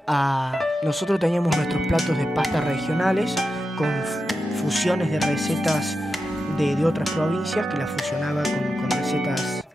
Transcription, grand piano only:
0.53 0.60 E5 medium
0.60 1.55 D5 medium
1.53 2.34 F#5 medium
2.38 2.45 G5 medium
2.45 3.40 F#5 medium
3.38 5.21 G5 medium
5.22 7.95 G5 loud
7.99 8.87 D5 medium
8.91 9.61 F#5 medium

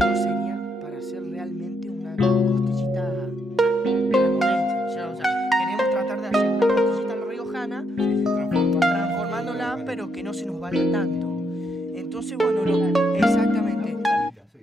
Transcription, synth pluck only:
0.01 1.89 F5 loud
3.59 4.15 A#4 medium
4.14 4.42 C5 medium
4.41 4.92 F5 loud
5.24 5.49 F#5 loud
5.52 5.77 A#5 loud
5.79 6.35 C5 medium
6.34 6.62 D#5 loud
6.62 6.68 A#4 medium
6.69 6.76 C5 medium
6.77 8.22 A#4 medium
8.82 10.70 F5 loud
12.40 12.96 A4 medium
12.95 13.23 C#5 medium
13.22 13.73 F5 loud
14.05 14.30 G#5 loud

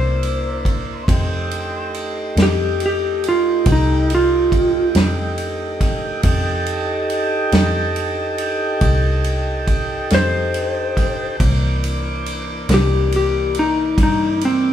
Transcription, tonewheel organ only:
0.00 1.04 A#3 medium
0.00 1.04 D4 medium
0.00 1.04 E4 medium
1.09 6.22 A3 medium
1.09 6.22 D#4 medium
1.09 6.21 G4 medium
6.24 11.36 D#4 medium
6.24 11.37 G4 medium
6.24 11.36 A4 medium
11.40 14.72 E3 medium
11.40 14.72 A#3 medium
11.40 14.72 D5 medium

